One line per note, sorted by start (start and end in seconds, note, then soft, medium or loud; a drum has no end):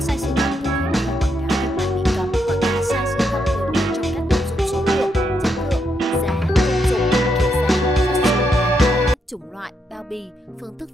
0.00 0.61 C#3 medium
0.00 0.26 E4 medium
0.09 kick medium
0.09 closed hi-hat medium
0.22 0.46 C#2 medium
0.22 0.50 C#4 medium
0.22 0.50 E4 medium
0.22 0.50 G4 medium
0.22 0.50 C#5 medium
0.22 closed hi-hat soft
0.29 0.36 C4 medium
0.36 0.46 G3 medium
0.36 0.50 C#4 medium
0.36 0.95 C#4 medium
0.36 0.45 E4 medium
0.36 0.50 E4 medium
0.36 0.51 G4 medium
0.36 0.45 C#5 medium
0.36 0.51 C#5 medium
0.36 snare loud
0.36 closed hi-hat medium
0.51 closed hi-hat soft
0.64 0.77 D2 medium
0.64 1.05 G3 medium
0.64 0.92 C#4 medium
0.64 0.92 E4 medium
0.64 1.05 E4 medium
0.64 0.93 G4 medium
0.64 1.05 C#5 medium
0.64 0.93 C#5 medium
0.64 closed hi-hat medium
0.80 0.91 E2 medium
0.91 1.17 B1 medium
0.91 1.79 E4 medium
0.91 snare loud
0.91 closed hi-hat medium
1.07 1.44 C#4 medium
1.07 1.44 E4 medium
1.07 1.44 G4 medium
1.07 1.44 C#5 medium
1.21 1.68 C#2 medium
1.21 kick medium
1.21 closed hi-hat medium
1.49 1.63 C#4 medium
1.49 1.63 E4 medium
1.49 1.63 G4 medium
1.49 1.64 C#5 medium
1.49 snare loud
1.49 closed hi-hat medium
1.62 1.74 C#4 medium
1.62 1.77 E4 medium
1.62 1.75 G4 medium
1.62 1.75 C#5 medium
1.76 2.24 F#1 loud
1.76 2.33 C#4 medium
1.76 2.33 F#4 medium
1.76 2.35 F#4 medium
1.76 1.83 G4 soft
1.76 2.34 C#5 medium
1.76 snare soft
1.76 closed hi-hat medium
1.83 2.37 A#4 medium
2.05 kick loud
2.05 snare medium
2.05 closed hi-hat medium
2.33 2.92 A#4 medium
2.33 kick medium
2.33 closed hi-hat medium
2.47 2.60 F#1 medium
2.47 2.75 C#4 medium
2.47 2.75 F#4 medium
2.47 2.75 A#4 medium
2.47 2.76 C#5 medium
2.47 closed hi-hat soft
2.61 2.86 F#1 medium
2.61 2.71 A#3 medium
2.61 2.76 C#4 medium
2.61 2.71 F#4 medium
2.61 2.76 F#4 medium
2.61 2.76 A#4 medium
2.61 2.70 C#5 medium
2.61 2.76 C#5 loud
2.61 snare loud
2.61 closed hi-hat medium
2.76 closed hi-hat soft
2.89 3.14 G1 medium
2.89 3.30 A#3 medium
2.89 3.18 C#4 medium
2.89 3.30 F#4 medium
2.89 3.18 F#4 medium
2.89 3.18 A#4 medium
2.89 3.30 C#5 loud
2.89 3.70 C#5 loud
2.89 3.18 C#5 medium
2.89 closed hi-hat medium
3.18 3.41 A#1 medium
3.18 snare loud
3.18 closed hi-hat medium
3.32 3.69 C#4 medium
3.32 3.69 F#4 medium
3.32 3.70 A#4 medium
3.32 3.70 E5 medium
3.46 3.70 F#1 medium
3.46 kick medium
3.46 closed hi-hat medium
3.68 3.75 D#4 medium
3.74 3.86 G1 medium
3.74 3.88 C#4 medium
3.74 4.33 E4 medium
3.74 3.88 F#4 medium
3.74 3.89 A#4 medium
3.74 3.89 C#5 medium
3.74 snare medium
3.74 closed hi-hat medium
3.88 4.16 C#4 medium
3.88 4.16 F#4 medium
3.88 4.17 A#4 medium
3.88 4.17 E5 medium
4.03 4.14 E1 medium
4.03 closed hi-hat medium
4.17 4.29 D#1 medium
4.29 4.54 E1 loud
4.29 5.12 E3 medium
4.29 4.58 B3 medium
4.29 4.58 E4 medium
4.29 4.42 F#4 medium
4.29 4.59 G4 medium
4.29 4.59 B4 medium
4.29 kick loud
4.29 snare loud
4.29 closed hi-hat medium
4.58 5.11 G4 loud
4.58 kick medium
4.58 closed hi-hat medium
4.72 4.96 E1 medium
4.72 5.00 B3 medium
4.72 5.01 E4 medium
4.72 5.01 G4 medium
4.72 5.01 B4 medium
4.72 closed hi-hat soft
4.86 4.96 G3 medium
4.86 5.01 B3 medium
4.86 4.95 E4 medium
4.86 5.01 E4 medium
4.86 5.01 G4 medium
4.86 4.95 B4 loud
4.86 5.02 B4 medium
4.86 snare loud
4.86 closed hi-hat medium
5.01 closed hi-hat soft
5.14 5.27 F#1 medium
5.14 5.55 G3 medium
5.14 5.43 B3 medium
5.14 5.55 E4 medium
5.14 5.43 E4 medium
5.14 5.44 F#4 medium
5.14 5.43 G4 medium
5.14 5.55 B4 medium
5.14 5.43 B4 medium
5.14 kick medium
5.14 closed hi-hat medium
5.29 5.41 G1 medium
5.42 5.55 E1 loud
5.42 6.23 E4 medium
5.42 snare loud
5.42 closed hi-hat medium
5.56 5.69 F#1 medium
5.56 5.94 B3 medium
5.56 5.94 E4 medium
5.56 5.94 G4 medium
5.56 5.94 B4 medium
5.71 kick medium
5.71 closed hi-hat medium
5.85 5.97 E1 medium
5.99 6.13 B3 medium
5.99 6.14 E4 medium
5.99 6.14 G4 medium
5.99 6.14 B4 medium
5.99 muted fingered electric bass stroke soft
5.99 snare medium
6.13 6.25 E1 medium
6.13 6.41 B3 medium
6.13 6.41 E4 medium
6.13 6.41 G4 medium
6.13 6.42 B4 medium
6.13 high tom medium
6.28 6.51 E2 loud
6.28 mid tom medium
6.41 floor tom medium
6.49 6.56 G4 medium
6.49 6.55 G6 medium
6.55 6.90 B1 loud
6.55 7.36 B2 medium
6.55 6.83 B3 medium
6.55 6.83 D4 medium
6.55 9.14 D4 medium
6.55 7.13 F#4 medium
6.55 9.14 F#4 medium
6.55 6.84 F#4 medium
6.55 6.84 B4 medium
6.55 6.84 D5 medium
6.55 9.14 A5 medium
6.55 7.08 F#6 medium
6.55 kick loud
6.55 snare loud
6.55 crash loud
6.84 kick medium
6.84 closed hi-hat medium
6.98 7.10 A1 medium
6.98 7.16 B3 medium
6.98 7.16 D4 medium
6.98 7.16 F#4 medium
6.98 7.16 B4 medium
6.98 7.17 D5 medium
7.11 7.47 B1 medium
7.11 7.25 B3 medium
7.11 7.25 D4 medium
7.11 7.26 F#4 medium
7.11 7.26 B4 medium
7.11 7.70 B4 medium
7.11 7.64 B6 medium
7.11 snare loud
7.11 closed hi-hat medium
7.25 7.62 B3 medium
7.25 7.62 D4 medium
7.25 7.63 F#4 medium
7.25 7.63 B4 medium
7.25 7.63 D5 medium
7.40 kick medium
7.40 closed hi-hat medium
7.54 7.96 D2 loud
7.67 9.14 F#3 medium
7.67 9.14 D4 medium
7.67 8.26 F#4 medium
7.67 9.14 C#5 medium
7.67 8.20 F#6 medium
7.67 snare loud
7.67 closed hi-hat medium
7.81 8.00 B3 medium
7.81 8.00 D4 medium
7.81 8.00 F#4 medium
7.81 8.01 B4 medium
7.81 8.01 D5 medium
7.96 8.19 B1 medium
7.96 kick medium
7.96 closed hi-hat medium
8.10 8.28 B3 medium
8.10 8.28 D4 medium
8.10 8.28 F#4 medium
8.10 8.29 B4 medium
8.10 8.29 D5 medium
8.23 8.47 B1 loud
8.23 8.37 B3 medium
8.23 8.37 D4 medium
8.23 8.38 F#4 medium
8.23 8.38 B4 medium
8.23 8.81 D5 loud
8.23 8.76 D7 medium
8.23 snare loud
8.23 closed hi-hat loud
8.38 8.65 B3 medium
8.38 8.65 D4 medium
8.38 8.65 F#4 medium
8.38 8.65 B4 medium
8.38 8.66 D5 medium
8.52 8.75 A#1 loud
8.52 kick medium
8.52 closed hi-hat medium
8.80 9.14 B1 loud
8.80 9.14 B2 medium
8.80 9.07 B3 medium
8.80 9.07 D4 medium
8.80 9.08 F#4 medium
8.80 9.08 B4 medium
8.80 9.14 B4 loud
8.80 9.08 E5 medium
8.80 9.14 B6 medium
8.80 kick loud
8.80 snare loud
8.80 closed hi-hat medium
9.07 kick medium
9.07 closed hi-hat medium